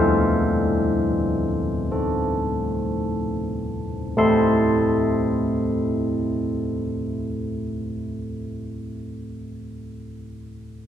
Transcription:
0.00 4.14 A3 soft
0.00 2.99 C5 medium
1.91 4.14 C4 soft
1.91 4.14 A4 soft
4.17 9.04 A3 soft
4.17 9.05 E4 soft
4.17 9.05 C5 soft
4.17 9.05 E5 soft
4.17 9.05 A5 soft
4.17 9.06 C6 soft

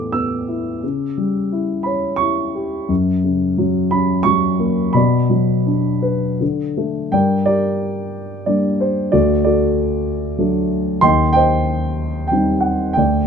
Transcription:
0.00 0.78 A2 soft
0.00 0.44 E3 soft
0.00 0.12 B3 soft
0.00 0.80 A4 soft
0.00 0.14 D6 medium
0.12 0.80 B3 soft
0.12 0.78 E6 medium
0.48 0.82 E4 soft
0.83 2.86 C#3 soft
1.17 2.51 G3 soft
1.52 2.19 E4 soft
1.83 2.87 C#5 soft
1.83 2.20 B5 medium
2.16 2.88 E4 soft
2.16 2.84 C#6 medium
2.55 2.89 G4 soft
2.89 4.91 F#2 medium
3.24 4.56 C#3 soft
3.58 4.24 F#3 soft
3.91 4.92 C#4 medium
3.91 4.27 B5 medium
4.23 4.93 F#3 soft
4.23 4.90 C#6 medium
4.59 4.94 A#3 soft
4.93 6.37 B2 medium
4.93 6.38 D5 medium
4.93 6.36 B5 medium
5.30 6.37 F#3 soft
5.66 6.39 D4 soft
6.02 6.39 B4 medium
6.40 7.10 D3 medium
6.77 7.12 A3 soft
7.12 9.08 G2 soft
7.12 7.45 A#4 soft
7.12 7.44 D5 medium
7.12 7.47 G5 medium
7.46 8.44 G4 soft
7.46 8.43 A#4 soft
7.46 8.45 D5 medium
8.46 9.10 G3 soft
8.46 9.10 A#3 soft
8.46 9.11 D4 soft
8.46 8.81 D5 medium
8.81 9.13 C5 medium
9.12 10.99 D2 medium
9.12 9.44 F#4 medium
9.12 9.44 A4 soft
9.12 9.43 D5 medium
9.44 10.68 F#4 medium
9.44 10.68 A4 soft
9.44 10.67 D5 medium
10.38 11.01 F#3 soft
10.38 11.01 A3 soft
10.38 11.01 D4 soft
11.01 12.93 D#2 medium
11.01 11.34 D#5 medium
11.01 11.31 G5 medium
11.01 11.35 C6 medium
11.33 12.28 C5 medium
11.33 12.28 D#5 medium
11.33 12.26 G5 medium
12.27 12.95 G3 soft
12.27 12.63 G5 medium
12.32 12.95 C4 soft
12.32 12.96 D#4 soft
12.61 12.96 F#5 medium
12.93 13.27 D2 medium
12.93 13.24 G5 medium
12.98 13.27 D5 soft

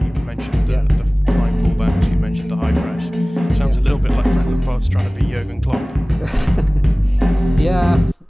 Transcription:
0.01 kick medium
0.15 kick medium
0.15 closed hi-hat medium
0.38 snare soft
0.52 1.46 G1 loud
0.52 kick medium
0.52 closed hi-hat medium
0.90 kick medium
0.90 closed hi-hat medium
1.25 2.92 F3 medium
1.25 snare loud
1.25 open hi-hat medium
1.29 2.94 A#3 medium
1.34 2.96 A4 medium
1.50 1.89 F1 medium
1.65 kick medium
1.65 closed hi-hat medium
1.87 2.00 G2 medium
1.87 snare medium
2.02 2.22 G1 medium
2.02 kick loud
2.02 closed hi-hat medium
2.39 closed hi-hat medium
2.62 2.75 D2 medium
2.62 snare soft
2.75 snare loud
2.75 closed hi-hat medium
2.98 3.48 F3 medium
2.98 3.49 A#3 medium
2.98 3.50 A4 medium
3.13 closed hi-hat medium
3.36 snare soft
3.50 4.42 G1 loud
3.50 kick loud
3.50 closed hi-hat medium
3.87 kick medium
3.87 closed hi-hat medium
4.09 snare medium
4.24 4.45 F3 medium
4.24 4.46 C4 medium
4.24 snare loud
4.24 closed hi-hat medium
4.28 4.48 G4 medium
4.47 4.85 F1 medium
4.62 closed hi-hat medium
4.84 5.33 G2 loud
4.99 closed hi-hat medium
5.21 kick medium
5.36 5.55 G2 medium
5.36 closed hi-hat medium
5.58 5.71 C2 medium
5.72 snare medium
5.72 closed hi-hat medium
5.95 kick medium
6.10 kick loud
6.10 closed hi-hat medium
6.33 snare soft
6.47 7.39 G1 loud
6.47 kick loud
6.47 closed hi-hat medium
6.84 kick loud
6.84 closed hi-hat medium
7.19 8.12 F3 medium
7.19 snare loud
7.19 open hi-hat medium
7.23 8.12 C4 medium
7.23 8.12 G4 medium
7.43 7.82 F1 medium
7.58 kick medium
7.58 closed hi-hat medium
7.80 7.93 G2 medium
7.80 snare soft
7.95 8.12 G1 medium
7.95 kick loud
7.95 closed hi-hat medium

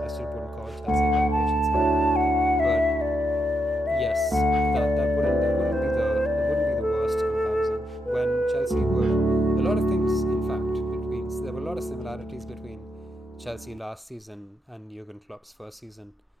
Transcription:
0.00 0.84 D4 soft
0.00 0.84 F#4 soft
0.00 0.85 A4 soft
0.00 0.85 C#5 soft
0.00 0.43 D5 medium
0.87 1.71 D2 soft
0.87 1.27 F#5 medium
1.31 2.18 A5 medium
1.74 4.28 D4 soft
1.74 4.28 E4 soft
1.74 4.28 F#4 soft
1.74 4.28 C#5 soft
2.16 2.61 F#5 medium
2.60 3.03 E5 medium
3.01 3.88 D5 medium
3.87 4.31 E5 medium
4.31 5.20 D2 soft
4.31 4.79 F#5 medium
4.77 5.74 D5 medium
5.23 8.66 C4 soft
5.23 8.67 E4 soft
5.23 8.67 G4 soft
5.23 8.67 B4 soft
5.72 6.27 C5 soft
6.26 6.81 D5 medium
6.82 7.74 A4 medium
8.06 8.69 B4 soft
8.69 11.96 D2 soft
8.69 11.95 F#4 soft
8.80 12.06 A2 soft
8.90 12.15 F#3 soft
8.99 12.25 A3 soft
9.10 12.35 D4 soft
9.18 12.44 E4 soft

